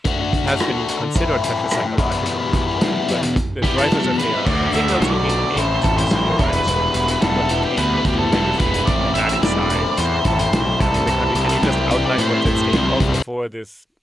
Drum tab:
CC |----------------|----------------|x---------------|----------------|
HH |x-xxx-x-x-x-x-xx|x-x-x-xxx-xxx-x-|--xxx-x-x-xxx-xx|x-xxx-x-x-x-x-xx|
SD |----r-------r---|----o-------o---|----o-------o---|----o-------o---|
BD |o-o-----o-----o-|--o-----o-o-----|o---------o---o-|----------o---o-|

CC |----------------|----------------|
HH |x-xxx-x-x-xxx-xx|x-xxx-x-x-x-x-xx|
SD |----o-------o---|----o-------o---|
BD |o---------o---o-|----------o---o-|